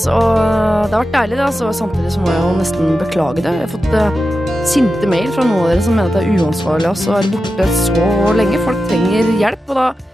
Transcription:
<<
  \new Staff \with { instrumentName = "Flugelhorn" } { \time 3/4 \key f \mixolydian \tempo 4 = 95 c''8 d''4 r8 c''8 bes'8 | aes'8 bes'8 d''4. r8 | bes'8 c''4. bes'4 | a'2 r4 |
c''2 bes'4 | }
  \new Staff \with { instrumentName = "Pedal steel guitar" } { \time 3/4 \key f \mixolydian r2. | r2. | r2. | r2. |
f'2. | }
  \new Staff \with { instrumentName = "Nylon-string guitar" } { \time 3/4 \key f \mixolydian << { r8 <ees' bes'>4 bes'4 ees'8 | r8 <d' aes'>4 aes'4 aes'8 | r8 <bes ees' g'>4 g'4 ees'8 | <c' f'>8 f'4 f'4. |
<f d' f' bes'>4 d'8 f'8 d'8 f'8 | } \\ { f2. | f2. | ees2. | f2 g8 a8 |
bes,8 f2~ f8 | } >> }
  \new Staff \with { instrumentName = "Steel-string acoustic guitar" } { \time 3/4 \key f \mixolydian r8 g'2~ g'8 | r8 f'2~ f'8 | ees'4 f'4. c'8~ | c'8 r2 r8 |
r8 f4. bes4 | }
  \new Staff \with { instrumentName = "Fingered electric bass" } { \clef bass \time 3/4 \key f \mixolydian f,,2. | f,,2. | ees,2. | f,2. |
bes,,2. | }
  \new DrumStaff \with { instrumentName = "Drums" } \drummode { \time 3/4 r4 r4 r4 | r4 r4 r4 | <hh bd>4 hh4 <hh ss>4 | <hh bd>4 \tuplet 3/2 { sn8 sn8 sn8 sn8 sn8 sn8 } |
<bd cymr>4 <cymr ss>4 <cymr ss>8 cymr8 | }
>>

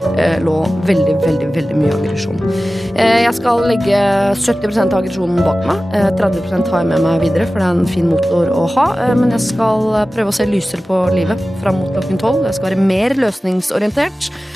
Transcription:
<<
  \new Staff \with { instrumentName = "Felt piano" } { \time 3/4 \key b \minor \tempo 4 = 99 d''4. cis''8 b'4 | a'4 g'4 g'8 r8 | e''4. d''8 cis''4 | e''4. d''8 cis''16 d''16 cis''8 |
d''4. cis''8 cis''4 | b'2 b'4 | cis''4. d''8 cis''4 | }
  \new Staff \with { instrumentName = "Felt piano" } { \clef bass \time 3/4 \key b \minor fis,4 fis4 <b cis'>4 | g,4 fis4 <b e'>4 | b,4 b4 <b cis'>4 | fis,4 fis4 <ais cis'>4 |
fis,4 fis4 <b cis'>4 | <b, fis a d'>2. | fis,4 cis2 | }
>>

